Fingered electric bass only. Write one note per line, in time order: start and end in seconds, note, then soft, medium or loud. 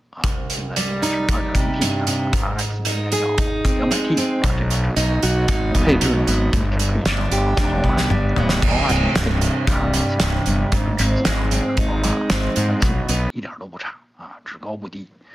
4.44 4.88 B1 medium
4.96 5.18 B1 medium
5.23 5.45 B1 medium
5.49 5.70 G#1 medium
5.75 5.97 D#1 medium
6.01 6.23 B1 medium
6.27 6.49 G#1 medium
6.53 6.97 G1 medium
7.05 7.27 G1 medium
7.31 7.53 G1 medium
7.58 7.80 F1 medium
7.84 8.06 C2 medium
8.11 8.33 G1 medium
8.37 8.58 D1 medium
8.63 8.79 C1 medium
8.89 9.05 C1 medium
9.15 9.48 C1 medium
9.67 10.00 C1 medium
10.21 10.37 C1 medium
10.47 10.63 G1 medium
10.72 10.89 G#1 medium
10.99 11.15 G#1 medium
11.27 11.59 G#1 medium
11.77 12.10 G#1 medium
12.31 12.47 G#1 medium
12.57 12.73 G#2 medium
12.83 12.99 B1 medium
13.09 13.25 B1 medium